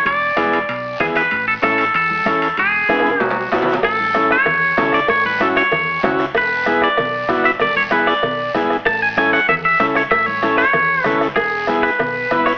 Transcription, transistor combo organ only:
X:1
M:4/4
L:1/8
Q:1/4=191
K:A
V:1 name="Transistor combo organ"
z2 [B,EG] z3 [B,EG] z | z2 [CEA] z3 [CEA] z | z2 [B,EG] z3 [B,EF] z | z2 [CEA] z3 [CEA] z |
z2 [CEF] z3 [CEF] z | z2 [B,EG] z3 [B,EF] z | z2 [B,EG] z3 [B,EG] z | z2 [CEA] z3 [CEA] z |
z2 [CEA] z3 [CEA] z | z2 [B,EG] z3 [B,EB] z |]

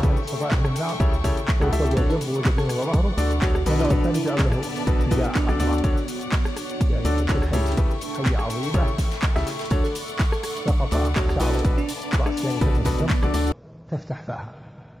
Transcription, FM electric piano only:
X:1
M:4/4
L:1/16
Q:"Swing 16ths" 1/4=124
K:D
V:1 name="FM electric piano"
z16 | z A z3 A3 z4 F F z E | D2 E E z6 E z D2 z2 | z16 |
z16 | z A z3 A3 z4 F F E z | z D z3 D3 z8 |]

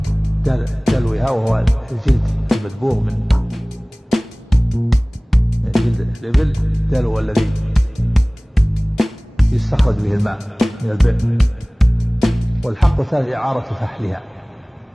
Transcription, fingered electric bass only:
X:1
M:4/4
L:1/16
Q:1/4=74
K:Bbdor
V:1 name="Fingered electric bass" clef=bass
A,,,4 A,,,2 z B,,, z2 A,,,2 z2 =A,,,2 | B,,,3 z3 B,,, B,, z2 B,,,2 B,,,2 z G,,, | A,,,4 A,,,2 z B,,, z2 A,,,2 z2 =A,,,2 | B,,,3 z3 B,,, B,, z2 B,,,2 B,,,2 z G,,, |]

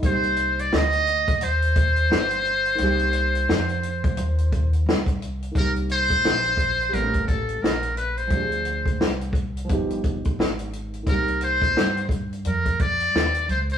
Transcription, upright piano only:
X:1
M:4/4
L:1/8
Q:"Swing 16ths" 1/4=87
K:Cm
V:1 name="Upright piano"
[B,CEG]8 | [E,B,CG]8 | [E,B,CG]4 [G,=A,B,=B,^C]4 | [F,CDGA]4 [F,=B,EG]4 |
[E,B,CG]8 |]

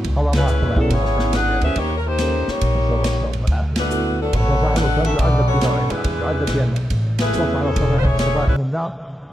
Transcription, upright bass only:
X:1
M:4/4
L:1/8
Q:"Swing" 1/4=140
K:A
V:1 name="Upright bass" clef=bass
C,,2- (3C,, E,, B,,, G,,,3 D,, | ^D,,3 z ^A,,,4 | D,,4 A,,,4 | B,,,3 z E,,2 B,,,2 |
A,,,2 E,,2 E,,,3 z |]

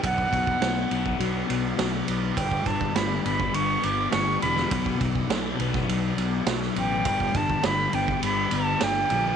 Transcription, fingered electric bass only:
X:1
M:4/4
L:1/8
Q:1/4=102
K:G
V:1 name="Fingered electric bass" clef=bass
B,,, B,,, B,,, B,,, B,,, B,,, B,,, B,,, | G,,, G,,, G,,, G,,, G,,, G,,, G,,, E,,, | B,,, B,,, B,,, B,,, B,,, B,,, B,,, A,,, | G,,, G,,, G,,, G,,, G,,, G,,, G,,, _B,,, |]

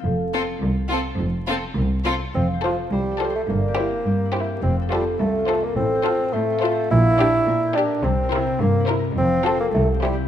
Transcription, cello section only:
X:1
M:2/4
L:1/8
Q:1/4=105
K:F
V:1 name="Cello section" clef=bass
F,,2 C,,2 | F,,2 C,,2 | F,,2 C,,2 | G,,2 G,,2 |
F,,2 C,,2 | A,,2 A,,2 | B,,2 B,,2 | C,2 G,,2 |
F,,2 C,,2 |]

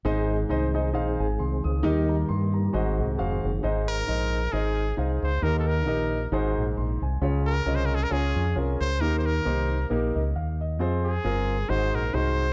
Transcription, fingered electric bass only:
X:1
M:4/4
L:1/8
Q:"Swing" 1/4=134
K:Ab
V:1 name="Fingered electric bass" clef=bass
A,,,2 C,,2 B,,, A,,, C,, D,, | E,,2 G,,2 A,,, C,, F,,, _G,,, | A,,,2 B,,,2 A,,,2 C,, D,, | E,,2 B,,,2 A,,, B,,, B,,, C,, |
D,,2 C,,2 D,, F,, C,, D,, | E,,2 C,,2 B,,, D,, E,,2 | F,,2 G,,,2 A,,, B,,, C,,2 |]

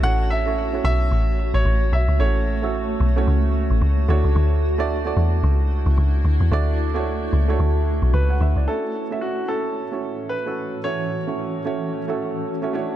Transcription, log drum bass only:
X:1
M:4/4
L:1/16
Q:"Swing 16ths" 1/4=111
K:A
V:1 name="Log drum bass" clef=bass
A,,,6 B,,,2 A,,,3 A,,, A,,,2 B,,, C,, | A,,,6 B,,,2 C,,3 A,,, C,,2 D,, C,, | D,,6 E,,2 C,,3 C,, C,,2 D,, E,, | D,,6 C,,2 D,,3 B,,, C,,2 D,, C,, |
z16 | z16 |]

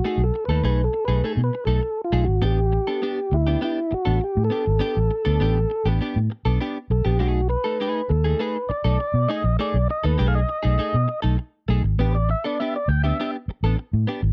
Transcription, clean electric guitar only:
X:1
M:4/4
L:1/16
Q:1/4=100
K:Alyd
V:1 name="Clean electric guitar"
[A,DG] z2 [A,DA] [A,DG] z2 [A,DG] [A,DG] z2 [A,DA] z2 [A,DG] z | [B,=D=G] z2 [B,DA] [B,DG] z2 [B,DG] [B,DG] z2 [B,DA] z2 [B,DG] z | [B,=D=G] z2 [B,DA] [B,DG] z2 [B,DG] [B,DG] z2 [B,DA] [B,DG] z2 [B,DG] | [A,DG] z2 [A,DA] [A,DG] z2 [A,DG] [A,DG] z2 [A,DA] z2 [A,DG] z |
[A,DG] z2 [A,DA] [A,DG] z2 [A,DG] [A,DG] z2 [A,DA] z2 [A,DG] z | [B,=D=G] z2 [B,DA] [B,DG] z2 [B,DG] [B,DG] z2 [B,DA] z2 [B,DG] z |]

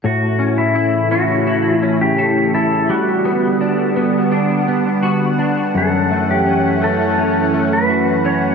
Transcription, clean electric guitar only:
X:1
M:4/4
L:1/8
Q:1/4=84
K:Amix
V:1 name="Clean electric guitar"
A,, C E C E C A E | G, B, D B, D B, F D | F,, A, C A, C A, F C |]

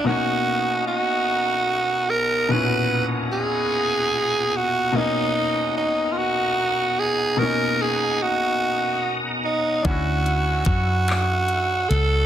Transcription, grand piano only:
X:1
M:6/8
L:1/8
Q:3/8=49
K:B
V:1 name="Grand piano"
[B,,A,CD]6 | [A,,B,,CEF]6 | [B,,A,CD]6 | [B,,A,CD]6 |
[C=DEF]6 |]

